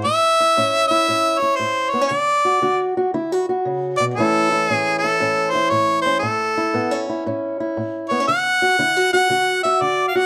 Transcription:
0.04 0.52 A2 medium
0.04 0.85 E5 loud
0.40 0.90 E4 medium
0.57 1.04 A2 medium
0.57 1.08 C#4 medium
0.87 1.41 E4 medium
0.87 1.40 E5 loud
1.08 1.55 A2 medium
1.08 1.93 C#4 medium
1.38 1.57 C#5 medium
1.42 2.10 E4 medium
1.55 1.92 C5 medium
1.60 2.07 A2 medium
1.90 2.01 B3 medium
1.90 2.08 C#5 medium
2.01 2.10 C#4 soft
2.08 2.58 D3 medium
2.08 2.90 D5 medium
2.45 2.61 F#4 medium
2.62 3.10 D3 medium
2.62 2.96 F#4 medium
2.97 3.14 F#4 medium
3.14 3.61 D3 medium
3.14 3.32 E4 medium
3.32 3.48 F#4 medium
3.49 4.15 F#4 medium
3.65 3.99 C#3 medium
3.97 4.17 B2 medium
3.97 4.05 D5 loud
4.14 4.65 A2 medium
4.14 4.71 A4 loud
4.18 6.21 E3 medium
4.18 6.77 A3 medium
4.18 4.70 C#4 medium
4.18 4.52 E4 medium
4.52 5.04 E4 medium
4.70 5.16 A2 medium
4.70 5.20 C#4 medium
4.70 4.96 G#4 loud
4.98 5.52 A4 medium
5.04 5.54 E4 medium
5.20 5.67 A2 medium
5.20 6.05 C#4 medium
5.51 5.71 C5 medium
5.55 6.56 E4 medium
5.70 6.19 A2 medium
5.70 6.01 C#5 loud
6.02 6.19 C5 medium
6.06 6.20 C#4 medium
6.19 6.70 A2 medium
6.19 7.02 A4 medium
6.58 7.08 E4 medium
6.74 7.21 A2 medium
6.74 6.91 B3 medium
6.91 7.25 C#4 medium
7.10 7.59 E4 medium
7.26 7.73 A2 medium
7.26 8.11 C#4 medium
7.60 8.28 E4 medium
7.77 8.24 A2 medium
8.09 8.20 B3 medium
8.09 8.25 C#5 medium
8.20 8.28 C#4 soft
8.28 8.75 D3 medium
8.28 9.08 F#5 loud
8.62 8.79 F#4 medium
8.79 9.26 D3 medium
8.79 8.96 E4 medium
8.96 9.12 F#4 medium
9.13 9.30 F#4 medium
9.13 9.60 F#5 loud
9.30 9.77 D3 medium
9.30 9.64 F#4 medium
9.63 10.14 F#4 medium
9.63 9.83 E5 medium
9.81 10.25 D3 medium
9.81 10.07 D5 medium
10.08 10.18 F5 medium
10.15 10.25 F#4 medium
10.15 10.25 F#5 loud

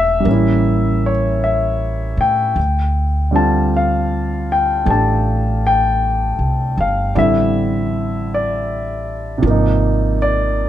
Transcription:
0.00 0.22 E1 medium
0.00 0.23 E3 soft
0.00 0.25 A3 soft
0.00 0.27 D4 soft
0.00 0.29 G4 medium
0.00 1.09 E5 medium
0.00 0.27 G5 medium
0.20 2.53 G3 soft
0.25 2.13 A1 medium
0.25 2.56 A#3 soft
0.25 2.57 C#4 soft
0.31 2.59 E4 soft
1.06 1.41 C#5 medium
1.44 2.15 E5 medium
2.17 2.54 A2 medium
2.17 3.37 G5 medium
2.56 4.82 D2 medium
3.31 7.14 D3 soft
3.31 7.14 G3 soft
3.31 7.15 C4 soft
3.36 7.17 F4 soft
3.36 3.70 A5 medium
3.77 4.46 F5 medium
4.52 4.90 G5 medium
4.85 6.34 A1 medium
4.85 7.14 A3 soft
4.85 7.15 D4 soft
4.85 7.16 G4 soft
4.90 5.60 A5 medium
5.67 6.82 G5 medium
6.39 6.74 C2 soft
6.77 7.13 G1 medium
6.77 7.15 F5 medium
7.15 9.39 A1 medium
7.15 9.43 D3 soft
7.15 9.43 G3 soft
7.15 9.44 C4 soft
7.15 9.44 E4 soft
7.15 8.35 E5 medium
8.34 10.16 D5 medium
9.38 10.69 C3 soft
9.42 10.69 G#1 medium
9.42 10.69 F3 soft
9.42 10.69 A#3 soft
9.50 10.69 D#4 soft
10.22 10.69 D5 medium

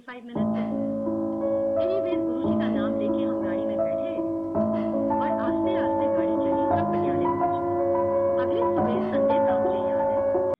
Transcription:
0.35 2.39 A1 soft
0.71 1.27 C#4 soft
1.06 1.62 E4 soft
1.41 1.96 C#5 soft
1.76 2.30 E5 soft
2.12 2.63 E4 soft
2.44 4.52 A1 soft
2.74 3.28 C#4 soft
3.08 3.65 E4 soft
3.41 4.01 C#5 soft
3.79 4.40 E5 soft
4.17 4.56 E4 soft
4.55 6.66 A1 soft
4.55 4.85 E5 soft
4.73 5.03 E4 soft
4.92 5.51 C#4 soft
4.92 5.22 C#5 soft
5.10 5.39 A5 soft
5.29 5.58 E5 soft
5.47 5.76 E4 soft
5.64 5.93 C#5 soft
5.83 6.11 A5 soft
6.00 6.28 C#5 soft
6.17 6.46 E4 soft
6.35 6.71 C#4 soft
6.35 6.64 C#5 soft
6.52 6.70 A5 soft
6.70 8.76 G#1 soft
6.70 6.99 F5 soft
6.88 7.17 F4 soft
7.05 7.63 C#4 soft
7.05 7.35 C#5 soft
7.25 7.54 B5 soft
7.41 7.70 F5 soft
7.59 7.88 F4 soft
7.79 8.06 C#5 soft
7.95 8.22 B5 soft
8.12 8.39 C#5 soft
8.29 8.56 F4 soft
8.46 8.73 C#5 soft
8.61 8.79 B5 soft
8.78 10.54 A1 soft
8.78 9.06 F#5 soft
8.95 9.23 F#4 soft
9.13 9.68 C#4 soft
9.13 9.41 C#5 soft
9.30 9.58 A5 medium
9.48 9.75 F#5 soft
9.64 9.92 F#4 soft
9.81 10.10 C#5 soft
9.99 10.27 A5 soft
10.17 10.45 C#5 soft
10.34 10.54 F#4 soft
10.50 10.54 C#5 soft

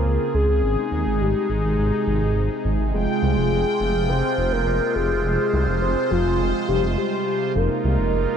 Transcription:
0.00 0.61 C#3 medium
0.00 0.61 C4 medium
0.00 0.61 F4 medium
0.00 2.90 G#4 medium
0.00 0.36 A#4 loud
0.05 0.19 C#2 loud
0.34 0.47 C#2 loud
0.34 1.22 G#4 loud
0.49 0.62 C#2 medium
0.63 0.76 G#1 loud
0.63 7.51 C3 medium
0.63 2.92 G#3 medium
0.63 2.92 D#4 medium
0.92 1.05 D#2 medium
1.06 1.20 G#1 medium
1.21 1.34 G#1 loud
1.21 1.51 G4 medium
1.50 1.63 G#1 medium
1.50 2.65 G#4 medium
1.64 1.77 G#1 medium
1.79 1.92 G#1 loud
2.07 2.20 G#1 medium
2.22 2.35 G#1 medium
2.36 2.49 G#1 loud
2.65 2.78 G#1 loud
2.79 2.93 G#1 medium
2.94 3.07 F1 loud
2.94 7.51 G#3 medium
2.94 7.51 F4 medium
2.94 4.11 G#4 loud
2.94 5.22 G5 medium
3.23 3.36 C2 loud
3.37 3.50 F1 medium
3.52 3.65 F1 loud
3.80 3.94 F1 medium
3.95 4.08 F1 medium
4.09 4.22 F1 loud
4.09 4.54 C5 loud
4.38 4.51 F1 medium
4.52 4.66 F1 medium
4.52 4.97 A#4 loud
4.67 4.80 F1 loud
4.95 5.09 F1 loud
4.95 5.81 G#4 loud
5.10 5.23 F1 medium
5.25 5.38 F1 loud
5.25 7.53 C5 medium
5.53 5.67 C2 loud
5.68 5.81 F1 medium
5.82 5.95 F1 loud
5.82 6.12 C5 loud
6.11 6.24 F1 medium
6.11 6.68 F4 medium
6.26 6.39 F1 medium
6.40 6.53 F1 loud
6.69 6.82 F1 medium
6.69 6.82 G4 medium
6.83 6.96 F1 medium
6.98 7.57 G4 medium
7.55 7.69 F1 loud
7.55 8.36 C3 medium
7.55 8.36 G#3 medium
7.55 8.36 D#4 medium
7.55 8.36 F4 medium
7.55 8.36 A#4 loud
7.84 7.97 C2 loud
7.99 8.12 F1 medium
8.13 8.26 F1 loud

